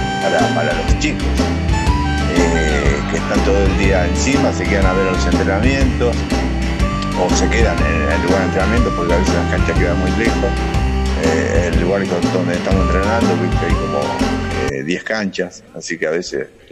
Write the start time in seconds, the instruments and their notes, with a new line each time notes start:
Already playing: fingered electric bass G2, overdriven electric guitar C3 G3, harmonica G5
0.21 snare, ride
0.38 fingered electric bass A#2, overdriven electric guitar C3 A3, snare, ride
0.70 fingered electric bass F#1, overdriven electric guitar C3 A3, snare, ride
0.88 fingered electric bass G1, overdriven electric guitar G2 D3, kick, ride
1.19 fingered electric bass C2, snare, ride
1.36 fingered electric bass E2, overdriven electric guitar G2 E3, snare, ride
1.68 overdriven electric guitar G2 E3, kick, snare, ride
1.73 harmonica A5
1.86 fingered electric bass D2, overdriven electric guitar G2 D3, harmonica B5, kick, snare, ride
2.05 harmonica G5
2.18 snare, ride
2.22 harmonica E5
2.35 fingered electric bass B1, overdriven electric guitar G2 E3, harmonica A5, snare, ride
2.55 harmonica G5
2.66 overdriven electric guitar G2 E3, snare, ride
2.84 fingered electric bass G1, overdriven electric guitar G2 D3, kick, crash
3.17 harmonica D4, snare, ride
3.34 fingered electric bass C2, overdriven electric guitar G2 E3, harmonica E4, snare, ride
3.52 harmonica G4
3.65 overdriven electric guitar G2 E3, harmonica A4, kick, snare, ride
3.83 fingered electric bass D2, overdriven electric guitar G2 D3, kick, snare, ride
4.15 snare, ride
4.32 fingered electric bass F2, overdriven electric guitar G2 E3, snare, ride
4.36 harmonica G4
4.51 harmonica E4
4.64 fingered electric bass D2, overdriven electric guitar G2 E3, harmonica E4, snare, ride
4.81 fingered electric bass G1, overdriven electric guitar G2 D3, harmonica F4, kick, snare, ride
5.14 fingered electric bass C2, snare, ride
5.30 fingered electric bass E2, overdriven electric guitar G2 E3, snare, ride
5.62 overdriven electric guitar G2 E3, kick, snare, ride
5.79 fingered electric bass D2, overdriven electric guitar G2 D3, kick, snare, ride
6.13 snare, ride
6.29 fingered electric bass B1, overdriven electric guitar G2 E3, snare, ride
6.60 overdriven electric guitar G2 E3, snare, ride
6.78 fingered electric bass G1, overdriven electric guitar G2 D3, harmonica D5, kick, ride
7.11 harmonica A#4, snare, ride
7.28 fingered electric bass C2, overdriven electric guitar G2 E3, harmonica G4, snare, ride
7.60 overdriven electric guitar G2 E3, kick, snare, ride
7.64 harmonica F4
7.77 fingered electric bass D2, overdriven electric guitar G2 D3, harmonica D5, kick, snare, ride
8.10 harmonica A#4, snare, ride
8.27 fingered electric bass F2, overdriven electric guitar G2 E3, harmonica G4, snare, ride
8.58 fingered electric bass D2, overdriven electric guitar G2 E3, harmonica F4, snare, ride
8.75 fingered electric bass G1, overdriven electric guitar G2 D3, harmonica D5, kick, ride
9.08 fingered electric bass C2, harmonica A#4, snare, ride
9.25 fingered electric bass E2, overdriven electric guitar G2 E3, harmonica G4, snare, ride
9.57 overdriven electric guitar G2 E3, harmonica F4, kick, snare, ride
9.75 fingered electric bass D2, overdriven electric guitar G2 D3, harmonica G4, kick, snare, ride
10.07 snare, ride
10.25 fingered electric bass B1, overdriven electric guitar G2 E3, snare, ride
10.56 overdriven electric guitar G2 E3, snare, ride
10.74 fingered electric bass C2, overdriven electric guitar C3 G3, kick, snare, ride
11.05 snare, ride
11.23 fingered electric bass F2, overdriven electric guitar C3 A3, snare, ride
11.54 overdriven electric guitar C3 A3, kick, snare, ride
11.72 fingered electric bass G2, overdriven electric guitar C3 G3, kick, snare, ride
12.05 snare, ride
12.21 fingered electric bass A#2, overdriven electric guitar C3 A3, snare, ride
12.52 fingered electric bass G2, overdriven electric guitar C3 A3, snare, ride
12.71 fingered electric bass C2, overdriven electric guitar C3 G3, harmonica D5, kick, snare, ride
13.03 fingered electric bass F2, harmonica A#4, snare, ride
13.20 fingered electric bass A2, overdriven electric guitar C3 A3, harmonica G4, snare, ride
13.52 overdriven electric guitar C3 A3, harmonica G4, kick, snare, ride
13.69 fingered electric bass G2, overdriven electric guitar C3 G3, harmonica D5, kick, snare, ride
14.02 harmonica A#4, snare, ride
14.18 fingered electric bass F1, overdriven electric guitar C3 A3, snare, ride
14.23 harmonica G4
14.50 overdriven electric guitar C3 A3, harmonica G4, snare, ride